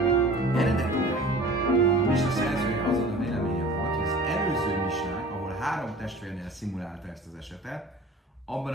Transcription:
Already playing: F3 A#3 C#4 G4
0.00 A#3 C#4 F4 G4 A#4 F5
0.10 A#1
0.27 G3 A#3 C#4 E4 G4 A#4 E5
0.36 C2 C3 C#3 E4
0.54 A#3 C#4 E4 G4 C5
0.64 E2 A#2 E3 G3 A#3 C#4 G4
0.83 C3 D#3 G3 G#3 C4 G#4
0.92 F2 G#3 C4 D#4 F4 G4
1.07 D#3 G#3 C4 D#4 G4 C5, muted upright bass stroke
1.20 C2
1.29 G#1
1.34 F1 F3 G#3 D4
1.40 A#3 F4 G#4 D5
1.48 A#1
1.63 G#3 A#3 C4 D4 F4 G#4
1.68 D4 G#4 A#4 F5
1.75 G1
2.04 F1 G#3 C4 D#4 F4 G4 G#4 D#5
2.25 A#3 D4 D#4 G4 D5
2.34 G#1 G#3 C4 D#4 G4 G#4 D#5
2.53 F3 G#3 A#3 D4 F4 G#4 D5
2.64 A#1
2.84 A#3 C4 D4 F4 G#4
2.95 D2
3.18 D#2
3.24 D#2 D#3
3.28 D#3 A#3 D4 G4 D5 D#5 A#5
3.36 F4
3.42 G4
3.62 A#4
3.69 D5
3.78 F5
3.87 A#5
3.97 D6
4.07 F6
4.19 A#6

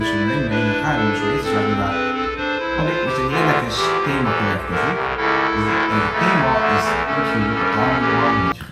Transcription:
Already playing: E4
0.03 D5
0.26 C5
0.49 D4 B4
0.96 A4
1.20 G#4
1.43 C4 A4
1.90 B4
2.14 A4
2.37 D4 C5
2.59 E4
2.84 F4
3.07 G4
3.30 D2 D3 F4
3.76 E2 E3 G4
4.00 F2 F3
4.24 E2 E3 A4
4.70 D2 D3 A#4
4.94 C2 C3
5.17 C#2 C#3 E4 A4
5.64 D2 D3
5.88 E2 E3
6.11 C#2 C#3 A3
6.59 D2 D3
6.82 E2 E3
7.05 A3 C#4 A4
7.14 A#4
7.22 A4
7.31 A#4
7.38 A4
7.47 A#4
7.53 G2 G3 A4
7.63 A#4
7.70 A4
7.76 F2 F3
8.01 E2 E3 G4
8.48 D2 D3

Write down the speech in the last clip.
és mi nem én a hájva misum észre szách, Oké, most egy érdekes téma következik. Ez, ez a téma, ez úgy hívjuk a Talmudban, hogy